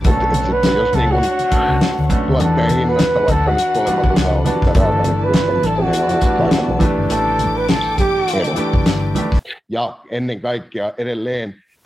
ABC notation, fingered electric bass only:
X:1
M:4/4
L:1/16
Q:"Swing 16ths" 1/4=102
K:Bm
V:1 name="Fingered electric bass" clef=bass
B,,,6 C,,2 z3 C,, z D,, z D,, | E,,6 D,,2 z3 B,,, C,,2 z F,,, | G,,,6 A,,,2 z3 A,,, z B,,, z G,,, | A,,,6 G,,,2 z3 F,,, G,,,2 z A,,, |]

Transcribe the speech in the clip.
Et, et sitten jos niin kun tuotteen hinnasta vaikka nyt kolmasosa on sitä raaka-ainekustannusta, niin onhan se aikamoinen ero. Ja ennen kaikkea edelleen